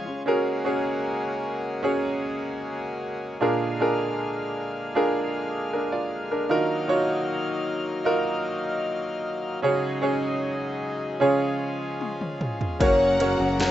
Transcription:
0.00 0.28 C#3 medium
0.00 0.18 G#3 medium
0.00 0.18 C#4 medium
0.00 0.19 F4 medium
0.00 0.24 F4 medium
0.00 0.23 G#4 medium
0.00 0.23 C#5 medium
0.00 0.23 G#5 medium
0.06 0.28 G#3 soft
0.06 0.27 C#4 medium
0.06 0.26 F4 medium
0.26 3.37 C#3 medium
0.26 6.46 G#3 medium
0.26 9.60 A#3 medium
0.26 0.63 C#4 medium
0.26 3.37 F#4 medium
0.26 0.63 F#4 medium
0.26 6.46 G#4 medium
0.26 0.64 G#4 medium
0.26 0.65 A#4 medium
0.64 1.77 C#4 medium
0.64 1.77 F#4 medium
0.64 1.78 G#4 medium
0.64 1.78 C#5 medium
1.83 3.32 C#4 medium
1.83 3.32 F#4 medium
1.83 3.32 G#4 medium
1.83 3.33 C#5 medium
3.40 4.53 A#2 medium
3.40 6.47 D3 medium
3.40 3.77 D4 medium
3.40 3.77 F4 medium
3.40 3.78 G#4 medium
3.40 3.78 A#4 medium
3.40 9.60 F5 medium
3.80 4.90 D4 medium
3.80 4.90 F4 medium
3.80 4.90 G#4 medium
3.80 4.91 A#4 medium
4.95 5.34 D4 medium
4.95 5.34 F4 medium
4.95 5.34 G#4 medium
4.95 5.34 A#4 medium
5.73 5.92 D4 medium
5.73 5.91 A#4 medium
5.92 6.29 F4 medium
5.92 6.29 D5 medium
6.31 6.68 D4 medium
6.31 6.49 A#4 medium
6.49 9.60 D#3 medium
6.49 7.63 D#3 medium
6.49 9.61 F#3 medium
6.49 11.17 D#4 medium
6.49 6.86 D#4 medium
6.49 6.87 F4 medium
6.49 6.87 F#4 medium
6.49 6.88 A#4 medium
6.88 8.00 D#4 medium
6.88 8.01 F4 medium
6.88 8.01 F#4 medium
6.88 8.01 C#5 medium
8.05 9.55 D#4 medium
8.05 9.55 F4 medium
8.05 9.55 F#4 medium
8.05 9.56 A#4 loud
9.62 10.78 C#3 medium
9.62 13.70 C#3 medium
9.62 11.20 F#3 medium
9.62 12.78 G#3 medium
9.62 10.00 C#4 medium
9.62 10.00 F#4 medium
9.62 10.01 G#4 medium
9.62 12.78 G#4 medium
9.62 10.01 C#5 medium
10.02 11.15 C#4 medium
10.02 11.15 F#4 medium
10.02 11.15 G#4 medium
10.02 11.15 C#5 medium
11.20 12.37 C#3 medium
11.20 12.79 F3 medium
11.20 12.72 C#4 medium
11.20 12.72 F4 medium
11.20 12.79 F4 medium
11.20 12.73 G#4 medium
11.20 12.73 C#5 medium
12.01 high tom medium
12.21 mid tom medium
12.41 mid tom medium
12.61 floor tom medium
12.79 13.36 F#1 loud
12.79 13.20 F#2 medium
12.79 13.20 C#3 medium
12.79 13.17 F#3 medium
12.79 13.70 F#3 medium
12.79 13.19 A#3 loud
12.79 13.70 A#3 medium
12.79 13.18 C#4 medium
12.79 13.20 C#4 medium
12.79 13.18 F#4 medium
12.79 13.70 F#4 medium
12.79 13.21 F#4 medium
12.79 13.70 A#4 medium
12.79 13.19 A#4 medium
12.79 13.19 C#5 medium
12.79 13.56 F#5 medium
12.79 kick loud
12.79 ride medium
13.19 13.39 F#3 medium
13.19 13.39 A#3 medium
13.19 13.70 C#4 medium
13.19 13.39 C#4 medium
13.19 13.70 F#4 medium
13.19 13.37 F#4 medium
13.19 13.70 A#4 medium
13.19 13.70 C#5 medium
13.19 ride medium
13.38 13.70 F#1 medium
13.38 13.58 F#3 soft
13.38 13.59 A#3 soft
13.38 13.59 C#4 medium
13.38 13.59 F#4 medium
13.59 13.70 F#2 medium
13.59 13.70 C#3 medium
13.59 13.70 F#3 medium
13.59 13.70 A#3 medium
13.59 13.70 C#4 medium
13.59 13.70 F#4 loud
13.59 13.70 A#5 loud
13.59 snare loud
13.59 ride medium

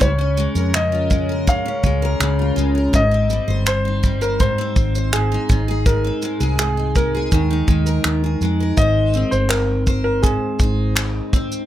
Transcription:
0.00 0.46 C#2 loud
0.00 0.73 C#3 medium
0.00 0.77 C#5 medium
0.00 kick loud
0.00 shaker medium
0.18 1.64 C#4 soft
0.37 1.10 G#3 medium
0.37 shaker soft
0.55 1.61 F2 medium
0.55 1.28 A#4 medium
0.55 shaker soft
0.74 1.46 C#3 medium
0.74 1.50 D#5 medium
0.74 finger snap medium
0.74 shaker medium
0.92 2.38 F4 medium
1.10 1.83 G#3 medium
1.10 kick medium
1.10 shaker soft
1.29 2.01 A#4 medium
1.47 2.19 C#3 medium
1.47 2.54 F5 medium
1.47 kick medium
1.47 shaker medium
1.66 3.01 C#4 medium
1.84 2.14 C#2 medium
1.84 2.56 G#3 medium
1.84 kick medium
1.84 shaker soft
2.02 2.74 A#4 medium
2.20 2.50 C#2 medium
2.20 3.01 C#3 medium
2.20 finger snap medium
2.20 shaker medium
2.39 3.01 F4 medium
2.56 2.87 C#2 medium
2.56 3.30 G#3 medium
2.56 shaker soft
2.75 3.01 A#4 medium
2.93 3.38 G#1 medium
2.93 3.66 G#2 medium
2.93 3.70 D#5 medium
2.93 kick loud
2.93 shaker medium
3.11 4.58 C4 soft
3.30 4.02 G3 medium
3.30 shaker soft
3.48 4.54 G1 medium
3.48 4.21 C5 medium
3.66 4.23 C5 medium
3.66 finger snap medium
3.66 shaker medium
3.85 5.31 D#4 medium
4.03 4.76 G3 medium
4.03 kick medium
4.03 shaker soft
4.21 4.40 A#4 medium
4.21 4.95 C5 medium
4.21 shaker soft
4.40 5.12 G#2 medium
4.40 5.15 C5 medium
4.40 kick medium
4.40 shaker medium
4.58 5.57 C4 medium
4.76 5.36 G#1 medium
4.76 kick medium
4.76 shaker soft
4.95 5.57 C5 medium
4.95 shaker soft
5.13 5.48 G#2 medium
5.13 5.82 G#4 medium
5.13 finger snap medium
5.13 shaker medium
5.32 6.77 D#4 medium
5.49 6.10 G#1 medium
5.49 5.85 G#2 medium
5.49 kick medium
5.49 shaker soft
5.68 6.40 G#4 medium
5.86 6.58 G#2 medium
5.86 6.61 A#4 medium
5.86 kick loud
5.86 shaker medium
6.04 7.39 C4 soft
6.22 6.96 G#3 medium
6.22 shaker soft
6.40 7.28 C2 medium
6.40 7.14 G#4 medium
6.40 shaker soft
6.59 7.40 G#2 medium
6.59 6.97 G#4 medium
6.59 finger snap medium
6.59 shaker medium
6.77 7.51 D#4 soft
6.95 7.68 G#3 medium
6.95 8.38 A#4 medium
6.95 kick medium
6.95 shaker soft
7.15 7.86 G#4 medium
7.32 7.62 D#2 loud
7.32 8.04 D#3 medium
7.32 kick medium
7.32 shaker medium
7.51 9.14 D#4 medium
7.68 7.98 D#2 medium
7.68 8.42 G#3 medium
7.68 kick medium
7.68 shaker soft
7.86 8.59 A#4 soft
7.86 shaker soft
8.04 8.35 D#2 medium
8.04 11.55 D#3 medium
8.04 finger snap loud
8.04 shaker medium
8.24 10.61 G#4 medium
8.41 8.71 F2 medium
8.41 11.66 G#3 medium
8.41 shaker soft
8.60 8.79 A#4 medium
8.77 9.22 G#1 loud
8.77 9.86 C5 medium
8.77 9.28 D#5 medium
8.77 kick loud
8.77 shaker medium
9.13 11.32 C4 medium
9.13 shaker soft
9.31 10.38 G1 medium
9.31 9.51 C5 medium
9.31 shaker soft
9.50 10.01 A#4 medium
9.50 finger snap medium
9.50 clap medium
9.50 shaker medium
9.87 11.66 C5 medium
9.87 kick medium
9.87 shaker soft
10.04 10.22 A#4 medium
10.22 11.66 G#2 medium
10.22 11.28 G#4 medium
10.22 kick medium
10.22 shaker medium
10.59 11.19 G#1 medium
10.59 11.66 D#4 medium
10.59 kick medium
10.59 shaker soft
10.96 finger snap loud
10.96 clap medium
10.96 shaker medium
11.33 11.66 C4 medium
11.33 kick medium
11.33 shaker soft
11.52 shaker medium

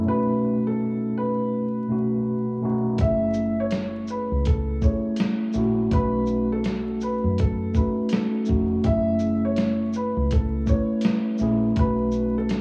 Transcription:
0.05 1.15 B2 medium
0.05 1.16 A3 medium
0.05 1.16 C#4 medium
0.05 1.16 D#4 medium
0.05 1.17 F#4 medium
0.05 0.63 B4 medium
0.67 1.14 A4 medium
1.18 2.96 B4 medium
1.88 2.47 B2 medium
1.88 2.48 A3 medium
1.88 2.48 C#4 medium
1.88 2.49 D#4 medium
1.88 2.49 F#4 medium
2.61 2.91 B2 medium
2.61 2.92 A3 medium
2.61 2.92 C#4 medium
2.61 2.93 D#4 medium
2.61 2.93 F#4 loud
2.98 4.27 F#1 medium
2.98 3.07 G#3 medium
2.98 4.09 C#4 medium
2.98 4.09 E4 medium
2.98 3.55 E5 medium
2.98 kick loud
2.98 closed hi-hat medium
3.02 4.11 A3 medium
3.02 4.10 G#4 medium
3.34 shaker soft
3.60 4.07 C#5 medium
3.71 snare loud
3.71 closed hi-hat medium
4.08 4.46 B4 medium
4.08 shaker soft
4.32 4.95 C#2 medium
4.45 4.79 A4 medium
4.45 kick medium
4.45 closed hi-hat medium
4.81 5.40 A3 medium
4.81 5.41 C#4 medium
4.81 5.42 E4 medium
4.81 5.42 G#4 medium
4.81 5.16 C#5 medium
4.81 kick medium
4.81 shaker soft
5.16 snare loud
5.16 closed hi-hat medium
5.53 5.87 A#1 medium
5.53 5.84 A3 medium
5.53 5.84 C#4 medium
5.53 5.85 E4 medium
5.53 shaker soft
5.57 5.86 F#4 medium
5.91 7.20 B1 medium
5.91 7.00 A3 medium
5.91 7.01 C#4 medium
5.91 7.02 D#4 medium
5.91 7.02 F#4 medium
5.91 6.48 B4 medium
5.91 kick loud
5.91 closed hi-hat medium
6.26 shaker soft
6.52 6.99 A4 medium
6.64 snare loud
6.64 closed hi-hat medium
7.01 7.35 B4 medium
7.01 shaker soft
7.24 7.87 F#2 medium
7.38 7.75 A4 medium
7.38 kick medium
7.38 closed hi-hat medium
7.74 8.33 A3 medium
7.74 8.34 C#4 medium
7.74 8.34 D#4 medium
7.74 8.35 F#4 medium
7.74 8.08 B4 medium
7.74 kick medium
7.74 shaker soft
8.09 8.45 A4 medium
8.09 snare loud
8.09 closed hi-hat medium
8.45 8.80 F1 medium
8.45 8.76 A3 medium
8.45 8.77 C#4 medium
8.45 8.78 D#4 medium
8.45 kick medium
8.45 shaker soft
8.50 8.78 F#4 medium
8.83 10.13 F#1 loud
8.83 9.93 A3 medium
8.83 9.94 C#4 medium
8.83 9.94 E4 medium
8.83 9.95 G#4 medium
8.83 9.41 E5 medium
8.83 kick loud
8.83 closed hi-hat medium
9.19 shaker soft
9.45 9.92 C#5 medium
9.56 snare medium
9.56 closed hi-hat medium
9.93 10.28 B4 medium
9.93 shaker soft
10.17 10.80 C#2 medium
10.31 10.65 A4 medium
10.31 kick medium
10.31 closed hi-hat medium
10.66 11.25 A3 medium
10.66 11.26 C#4 medium
10.66 11.26 E4 medium
10.66 11.27 B4 medium
10.66 11.01 C#5 medium
10.66 kick medium
10.66 shaker soft
11.01 snare loud
11.01 closed hi-hat medium
11.38 11.72 A#1 medium
11.38 11.69 A3 medium
11.38 11.70 C#4 medium
11.38 11.71 E4 medium
11.38 shaker soft
11.43 11.71 G#4 loud
11.76 12.60 B1 medium
11.76 12.60 A3 medium
11.76 12.60 C#4 medium
11.76 12.60 D#4 medium
11.76 12.60 F#4 medium
11.76 12.34 B4 medium
11.76 kick loud
11.76 closed hi-hat medium
12.12 shaker soft
12.38 12.60 A4 medium
12.49 snare loud
12.49 closed hi-hat medium

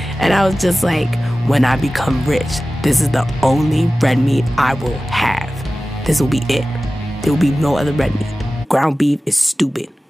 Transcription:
0.00 0.50 D1 loud
0.00 0.52 D2 loud
0.12 crash medium
0.52 0.90 C1 medium
0.52 0.91 C2 medium
0.52 kick loud
0.91 1.68 A#1 loud
0.91 1.69 A#2 loud
0.91 snare loud
0.91 crash medium
1.53 snare soft
1.70 2.08 C1 loud
1.70 2.08 C2 loud
1.70 kick loud
1.70 crash medium
2.09 2.86 D#1 medium
2.09 2.88 D#2 loud
2.09 kick loud
2.50 kick loud
2.50 crash medium
2.88 3.26 A#1 loud
2.88 3.27 A#2 loud
2.88 kick loud
3.27 3.66 C1 loud
3.27 3.67 C2 loud
3.27 kick loud
3.27 crash medium
3.32 3.69 C2 loud
3.67 4.43 A#1 loud
3.67 4.46 A#2 medium
3.71 4.46 A#2 loud
4.08 snare loud
4.08 crash medium
4.47 4.84 A#1 loud
4.47 4.86 A#2 loud
4.47 kick loud
4.69 snare soft
4.86 5.61 C1 loud
4.86 5.64 C2 loud
4.86 kick loud
4.86 crash medium
5.65 6.02 G#1 medium
5.65 6.04 G#2 loud
5.65 kick loud
5.65 crash medium
6.04 6.79 A#1 loud
6.04 6.82 A#2 loud
6.04 kick loud
6.45 crash medium
6.83 7.20 G#1 medium
6.83 7.22 G#2 loud
6.83 kick loud
7.22 7.97 F1 medium
7.22 8.01 F2 loud
7.22 snare loud
7.22 crash medium
7.83 snare soft
8.01 8.38 G#1 loud
8.01 8.40 G#2 loud
8.01 kick loud
8.01 crash medium
8.40 8.66 A#1 medium
8.40 8.66 A#2 loud
8.40 kick loud

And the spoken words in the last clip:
And I was just like, when I become rich, this is the only red meat I will have. This will be it. There will be no other red meat. Ground beef is stupid.